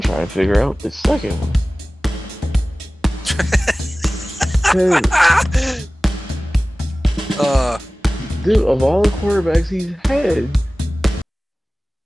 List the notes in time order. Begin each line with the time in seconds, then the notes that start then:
0.04 kick, snare, clap, closed hi-hat
0.30 closed hi-hat
0.43 floor tom
0.55 kick, closed hi-hat
0.80 closed hi-hat
1.05 kick, snare, clap, closed hi-hat
1.30 closed hi-hat, floor tom
1.42 closed hi-hat, floor tom
1.55 kick, closed hi-hat
1.79 closed hi-hat
2.04 kick, snare, clap, closed hi-hat
2.29 closed hi-hat
2.42 closed hi-hat, floor tom
2.55 kick, closed hi-hat
2.80 closed hi-hat
3.04 kick, snare, clap, closed hi-hat
3.30 closed hi-hat, floor tom
3.42 closed hi-hat, floor tom
3.54 kick, closed hi-hat
3.79 closed hi-hat, floor tom
4.04 kick, snare, clap, closed hi-hat
4.29 closed hi-hat
4.42 floor tom
4.54 kick, closed hi-hat
4.79 closed hi-hat
5.04 kick, snare, clap, closed hi-hat
5.29 closed hi-hat, floor tom
5.41 floor tom
5.54 kick, closed hi-hat
5.79 closed hi-hat
6.04 kick, snare, clap, closed hi-hat
6.29 closed hi-hat, floor tom
6.55 kick, closed hi-hat
6.79 closed hi-hat, floor tom
7.05 kick, snare
7.17 snare
7.30 snare
7.42 snare
7.55 kick, closed hi-hat
7.80 closed hi-hat
8.04 kick, snare, clap, closed hi-hat
8.30 closed hi-hat, floor tom
8.55 kick, closed hi-hat
8.80 closed hi-hat, floor tom
9.05 kick, snare, clap, closed hi-hat
9.18 floor tom
9.30 closed hi-hat
9.55 kick, closed hi-hat
9.79 closed hi-hat
10.05 kick, snare, clap, closed hi-hat
10.30 closed hi-hat, floor tom
10.55 kick, closed hi-hat
10.79 closed hi-hat, floor tom
11.04 kick, snare, clap, closed hi-hat
11.17 floor tom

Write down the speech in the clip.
trying to figure out the second one. 'Cause, uh, dude, of all the quarterbacks he's had,